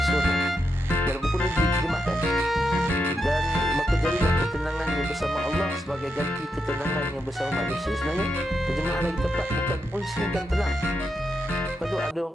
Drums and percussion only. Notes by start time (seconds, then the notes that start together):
0.08 high conga
0.24 high conga, short guiro
0.41 short guiro
0.58 high conga, long guiro
0.90 high conga, short guiro
1.07 short guiro
1.23 high conga, long guiro
1.56 high conga, low conga, short guiro
1.72 short guiro
1.88 high conga, long guiro
2.06 high conga
2.22 high conga, short guiro
2.38 short guiro
2.55 high conga, long guiro
2.72 high conga
2.88 high conga, short guiro
3.05 short guiro
3.21 high conga, long guiro
3.54 high conga, short guiro
3.71 short guiro
3.88 high conga, long guiro
4.21 high conga, low conga, short guiro
4.37 short guiro
4.54 long guiro
4.87 high conga, short guiro
5.04 high conga, short guiro
5.20 long guiro
5.53 high conga, short guiro
5.70 short guiro
5.86 long guiro
6.19 high conga, short guiro
6.36 short guiro
6.53 long guiro
6.85 high conga, short guiro
7.02 short guiro
7.19 long guiro
7.51 high conga, short guiro
7.68 high conga, short guiro
7.85 long guiro
8.17 high conga, short guiro
8.34 short guiro
8.51 high conga, long guiro
8.68 high conga
8.84 short guiro
9.01 high conga, short guiro
9.17 low conga, long guiro
9.50 low conga, short guiro
9.67 low conga, short guiro
9.83 long guiro
10.17 high conga, short guiro
10.33 high conga, short guiro
10.50 long guiro
10.83 high conga, short guiro
10.99 short guiro
11.16 long guiro
11.49 high conga, short guiro
11.65 short guiro
11.82 long guiro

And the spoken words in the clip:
seronok. Dalam buku ni diterjemahkan dan maka jadilah ketenangannya bersama Allah sebagai ganti ketenangannya bersama manusia. Sebenarnya terjemahan lagi tepat bukan uns ni bukan tenang. Lepas tu ada